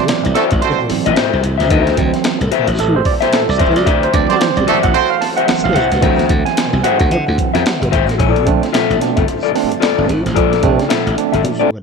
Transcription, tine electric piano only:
0.00 0.31 E3 medium
0.00 0.31 F#3 medium
0.00 0.32 C4 medium
0.00 1.29 D5 medium
0.89 1.14 E3 soft
0.89 1.14 F#3 soft
0.89 1.14 C4 medium
1.97 2.35 E3 medium
1.97 2.35 F#3 medium
1.97 2.36 C4 medium
2.80 2.94 A4 medium
2.96 3.07 C5 medium
3.06 3.13 D5 medium
3.23 3.34 C5 medium
3.34 3.50 A4 medium
3.50 3.61 D5 medium
3.61 3.77 C5 medium
3.77 4.04 D5 medium
4.04 4.15 C5 medium
4.14 4.91 E3 medium
4.14 4.91 F#3 medium
4.14 4.91 C4 medium
4.14 4.29 D5 loud
4.31 4.42 D5 medium
4.41 4.58 C5 medium
4.57 4.85 D5 medium
4.83 5.12 F#5 loud
5.10 5.22 F5 loud
5.21 5.29 A5 medium
5.37 5.65 F#5 loud
5.47 5.72 E3 medium
5.47 5.72 F#3 soft
5.47 5.72 C4 medium
5.64 5.76 F5 loud
5.74 6.48 F#5 loud
6.02 6.79 E3 medium
6.02 6.80 F#3 medium
6.02 6.80 C4 medium
6.45 6.85 G#5 medium
6.84 8.15 F#5 medium
7.38 7.62 E3 soft
7.38 7.63 F#3 soft
7.38 7.63 C4 medium
8.20 8.35 A#2 medium
8.20 8.35 F3 medium
8.46 8.62 A3 medium
8.46 8.62 C4 medium
8.46 8.62 D4 loud
8.63 8.67 C4 soft
8.63 8.67 D4 soft
8.74 8.90 A#2 medium
8.74 8.90 F3 medium
9.01 9.17 A3 medium
9.01 9.16 C4 medium
9.01 9.16 D4 medium
9.17 9.21 C4 soft
9.17 9.21 D4 soft
9.55 9.71 A3 medium
9.55 9.71 C4 medium
9.55 9.71 D4 medium
9.98 10.09 A3 medium
9.98 10.09 C4 medium
9.98 10.09 D4 medium
10.25 10.35 A#2 medium
10.25 10.35 F3 medium
10.37 10.52 A#2 medium
10.37 10.52 F3 medium
10.63 10.79 A3 loud
10.63 10.79 C4 medium
10.63 10.79 D4 loud
10.80 10.84 C4 soft
10.80 10.84 D4 soft
10.90 11.06 A#2 medium
10.90 11.06 F3 medium
11.18 11.34 A3 medium
11.18 11.33 C4 medium
11.18 11.33 D4 medium
11.34 11.38 C4 soft
11.34 11.38 D4 soft
11.45 11.61 A#2 medium
11.45 11.61 F3 medium
11.60 11.71 A3 medium
11.60 11.70 C4 medium
11.60 11.70 D4 medium

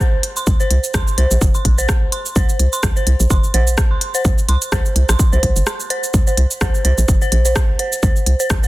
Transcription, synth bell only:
0.37 0.42 C6 medium
0.60 0.62 C5 medium
0.94 1.01 C6 medium
1.18 1.21 C5 medium
1.55 1.60 C6 medium
1.78 1.80 C5 medium
2.12 2.19 C6 medium
2.36 2.39 C5 medium
2.73 2.78 C6 medium
2.96 2.99 C5 medium
3.30 3.37 C6 medium
3.54 3.57 C5 medium
3.91 3.96 C6 medium
4.14 4.17 C5 medium
4.49 4.55 C6 medium
4.72 4.75 C5 medium
5.09 5.14 C6 medium
5.33 5.35 C5 medium
5.67 5.74 C6 medium
5.90 5.93 C5 medium
6.27 6.29 C5 medium
6.61 6.64 C5 medium
6.85 6.88 C5 medium
7.22 7.24 C5 medium
7.45 7.47 C5 medium
7.79 7.82 C5 medium
8.03 8.06 C5 medium
8.40 8.42 C5 medium
8.63 8.66 C5 medium

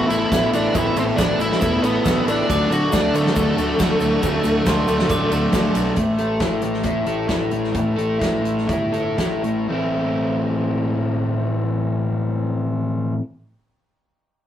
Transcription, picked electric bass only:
0.09 0.24 A1 medium
0.31 0.46 A1 medium
0.53 0.67 A1 medium
0.75 0.89 A1 medium
0.96 1.11 A1 loud
1.18 1.33 A1 medium
1.39 1.54 A1 medium
1.62 1.76 E1 medium
1.83 1.98 A1 medium
2.05 2.20 A1 loud
2.26 2.41 A1 loud
2.50 2.64 D2 loud
2.71 2.85 D3 medium
2.93 3.07 D2 medium
3.14 3.28 D3 medium
3.36 3.51 D2 loud
3.58 3.72 D2 loud
3.80 3.94 D2 medium
4.01 4.15 D2 medium
4.23 4.37 D2 medium
4.45 4.59 D2 medium
4.67 4.81 D2 medium
4.88 5.02 D2 medium
5.10 5.24 A1 medium
5.31 5.45 D2 medium
5.53 5.67 D2 medium
5.76 5.90 B1 medium
5.97 6.17 A1 medium
6.19 6.39 A1 medium
6.40 6.61 A1 medium
6.62 6.83 A1 medium
6.84 7.05 A1 medium
7.06 7.27 A1 medium
7.29 7.50 A1 medium
7.52 7.74 A1 medium
7.75 7.96 A1 medium
7.98 8.20 A1 medium
8.21 8.66 A1 medium
8.69 9.15 G1 medium
9.18 9.66 A1 medium
9.68 13.12 A1 medium

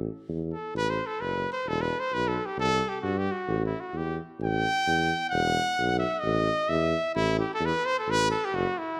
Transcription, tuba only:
0.29 0.54 E2 medium
0.74 0.99 A1 loud
1.20 1.45 F#1 medium
1.66 1.91 E1 loud
2.13 2.38 B1 loud
2.57 2.83 C2 loud
3.03 3.28 G2 loud
3.48 3.74 A1 loud
3.93 4.19 E2 medium
4.40 4.65 A1 loud
4.87 5.12 E2 loud
5.32 5.58 E1 loud
5.79 6.04 B1 loud
6.23 6.49 A1 loud
6.69 6.95 E2 loud
7.16 7.41 A1 loud
7.60 7.73 E2 loud
8.07 8.33 A1 loud
8.53 8.66 F#1 loud

